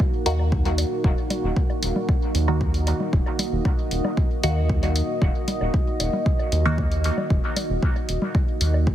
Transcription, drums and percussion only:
0.00 kick loud
0.00 low woodblock soft
0.26 open hi-hat medium
0.39 low woodblock soft
0.52 kick loud
0.65 open hi-hat soft
0.65 low conga medium
0.78 open hi-hat medium
0.78 low woodblock soft
1.04 kick loud
1.30 open hi-hat medium
1.30 low conga medium
1.30 low woodblock soft
1.56 kick loud
1.70 low woodblock soft
1.83 open hi-hat medium
1.96 low conga medium
2.09 kick loud
2.09 low woodblock soft
2.35 open hi-hat medium
2.48 low woodblock soft
2.61 kick loud
2.74 open hi-hat soft
2.87 open hi-hat medium
2.87 low woodblock soft
3.00 low conga medium
3.13 kick loud
3.26 low woodblock soft
3.39 open hi-hat medium
3.39 low conga medium
3.65 kick loud
3.65 low woodblock soft
3.91 open hi-hat medium
4.05 low conga medium
4.05 low woodblock soft
4.17 kick loud
4.43 open hi-hat medium
4.43 low woodblock soft
4.69 kick loud
4.83 open hi-hat soft
4.83 low conga medium
4.83 low woodblock soft
4.96 open hi-hat medium
5.22 kick loud
5.22 low woodblock soft
5.48 open hi-hat medium
5.48 low conga medium
5.61 low woodblock soft
5.74 kick loud
6.00 open hi-hat medium
6.00 low woodblock soft
6.13 low conga medium
6.26 kick loud
6.39 low woodblock soft
6.52 open hi-hat medium
6.78 kick loud
6.78 low woodblock soft
6.92 open hi-hat soft
7.04 open hi-hat medium
7.18 low conga medium
7.18 low woodblock soft
7.30 kick loud
7.56 open hi-hat medium
7.56 low conga medium
7.56 low woodblock soft
7.83 kick loud
7.96 low woodblock soft
8.09 open hi-hat medium
8.22 low conga medium
8.35 kick loud
8.35 low woodblock soft
8.61 open hi-hat medium
8.74 low woodblock soft
8.87 kick loud

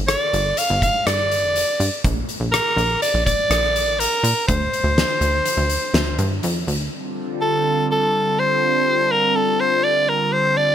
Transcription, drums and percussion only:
0.08 cross-stick loud
0.08 closed hi-hat medium
0.33 closed hi-hat soft
0.57 closed hi-hat medium
0.82 kick medium
0.82 closed hi-hat medium
1.07 cross-stick medium
1.07 closed hi-hat medium
1.32 closed hi-hat soft
1.56 closed hi-hat medium
1.80 closed hi-hat soft
2.04 kick medium
2.04 closed hi-hat medium
2.29 closed hi-hat soft
2.54 cross-stick medium
2.54 closed hi-hat medium
2.78 closed hi-hat soft
3.02 closed hi-hat medium
3.27 kick medium
3.27 closed hi-hat medium
3.51 cross-stick medium
3.51 closed hi-hat medium
3.76 closed hi-hat medium
4.00 closed hi-hat medium
4.24 closed hi-hat medium
4.49 kick medium
4.49 closed hi-hat medium
4.73 closed hi-hat soft
4.98 snare medium
4.98 closed hi-hat medium
5.21 closed hi-hat soft
5.46 closed hi-hat medium
5.70 closed hi-hat medium
5.94 snare medium
5.94 closed hi-hat medium
6.19 closed hi-hat medium
6.43 closed hi-hat medium
6.68 closed hi-hat soft

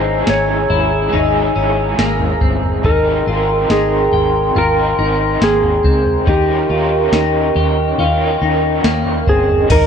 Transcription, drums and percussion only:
0.27 snare loud
0.70 floor tom medium
1.13 floor tom medium
1.99 snare loud
2.20 floor tom medium
2.41 kick medium
2.63 floor tom medium
2.84 kick loud
2.84 floor tom medium
3.70 snare loud
4.13 floor tom soft
4.56 floor tom medium
5.42 snare loud
5.63 floor tom medium
5.84 kick medium
6.06 floor tom medium
6.27 kick loud
6.27 floor tom loud
7.13 snare loud
7.56 floor tom medium
7.99 floor tom medium
8.84 snare loud
9.06 floor tom medium
9.27 kick medium
9.49 floor tom medium
9.70 kick loud
9.70 floor tom loud
9.70 crash loud
9.70 tambourine medium

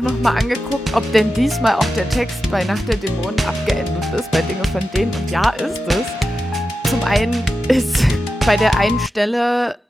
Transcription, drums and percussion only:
0.08 ride medium
0.23 hi-hat pedal medium
0.40 kick medium
0.40 ride medium
0.55 ride medium
0.71 ride medium
0.86 kick loud
0.86 snare loud
0.86 hi-hat pedal medium
1.03 snare soft
1.03 ride medium
1.18 ride medium
1.35 ride medium
1.50 snare soft
1.50 hi-hat pedal medium
1.66 ride medium
1.81 snare loud
1.81 ride medium
1.98 ride medium
2.12 kick medium
2.12 snare soft
2.12 hi-hat pedal medium
2.29 snare soft
2.29 ride medium
2.44 kick medium
2.44 ride medium
2.61 snare soft
2.61 ride medium
2.75 snare soft
2.75 hi-hat pedal medium
2.92 kick medium
2.92 ride medium
3.07 ride medium
3.23 ride medium
3.38 kick medium
3.38 snare loud
3.38 hi-hat pedal medium
3.55 snare soft
3.55 ride medium
3.69 kick loud
3.69 ride medium
3.86 ride medium
4.01 snare soft
4.01 hi-hat pedal medium
4.18 ride medium
4.33 snare loud
4.33 ride medium
4.50 ride medium
4.64 kick medium
4.64 snare soft
4.64 hi-hat pedal medium
4.81 ride medium
4.96 kick medium
4.96 ride medium
5.13 snare soft
5.13 ride medium
5.27 hi-hat pedal medium
5.44 kick medium
5.44 ride medium
5.59 ride medium
5.76 ride medium
5.90 kick medium
5.90 snare loud
5.90 hi-hat pedal medium
6.07 ride medium
6.22 kick medium
6.22 ride medium
6.39 ride medium
6.53 snare soft
6.53 hi-hat pedal medium
6.70 ride medium
6.85 snare loud
6.85 ride medium
7.01 ride medium
7.16 kick medium
7.16 hi-hat pedal medium
7.32 snare soft
7.32 ride medium
7.47 kick medium
7.47 ride medium
7.64 ride medium
7.78 hi-hat pedal medium
7.95 kick medium
7.95 ride medium
8.10 ride medium
8.27 ride medium
8.41 kick medium
8.41 snare loud
8.41 hi-hat pedal medium
8.58 snare soft
8.58 ride medium
8.73 kick loud
8.73 ride medium
8.89 ride medium

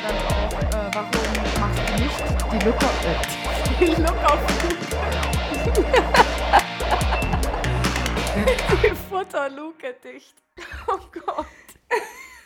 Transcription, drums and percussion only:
0.09 closed hi-hat medium
0.20 closed hi-hat soft
0.30 kick loud
0.30 closed hi-hat medium
0.51 closed hi-hat soft
0.61 kick loud
0.72 closed hi-hat medium
0.93 finger snap medium
1.14 snare loud
1.14 clap medium
1.14 closed hi-hat medium
1.25 finger snap medium
1.35 finger snap medium
1.35 closed hi-hat medium
1.45 snare soft
1.56 closed hi-hat medium
1.77 closed hi-hat soft
1.88 finger snap medium
1.88 closed hi-hat soft
1.98 kick loud
1.98 closed hi-hat medium
2.19 closed hi-hat medium
2.29 kick loud
2.40 closed hi-hat medium
2.61 finger snap medium
2.82 snare loud
2.82 clap medium
2.82 closed hi-hat medium
3.03 closed hi-hat medium
3.23 finger snap medium
3.23 closed hi-hat medium
3.44 closed hi-hat medium
3.55 closed hi-hat soft
3.65 kick loud
3.65 closed hi-hat medium
3.87 closed hi-hat medium
3.97 kick loud
4.07 closed hi-hat medium
4.28 finger snap medium
4.49 snare loud
4.49 clap medium
4.49 closed hi-hat medium
4.60 finger snap medium
4.70 finger snap medium
4.70 closed hi-hat medium
4.81 snare soft
4.91 closed hi-hat medium
5.12 closed hi-hat medium
5.23 finger snap medium
5.23 closed hi-hat soft
5.33 kick loud
5.33 closed hi-hat medium
5.54 closed hi-hat medium
5.65 kick loud
5.75 closed hi-hat medium
5.96 finger snap medium
6.17 snare loud
6.17 clap medium
6.17 closed hi-hat medium
6.38 closed hi-hat medium
6.59 finger snap medium
6.59 closed hi-hat medium
6.80 closed hi-hat medium
6.91 closed hi-hat soft
7.01 kick loud
7.01 closed hi-hat medium
7.22 closed hi-hat medium
7.33 kick loud
7.43 closed hi-hat medium
7.64 finger snap medium
7.85 snare loud
7.85 clap medium
7.85 closed hi-hat medium
7.96 finger snap medium
8.06 finger snap medium
8.06 closed hi-hat medium
8.17 snare soft
8.27 closed hi-hat medium
8.38 kick medium
8.48 closed hi-hat medium
8.59 finger snap medium
8.59 closed hi-hat soft
8.69 kick loud
8.69 clap medium
8.69 floor tom loud

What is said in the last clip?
dann auch, äh, warum machst du nicht die Lucker, äh, die, die Luckerfuge? die, die Futterluke dicht. Oh Gott.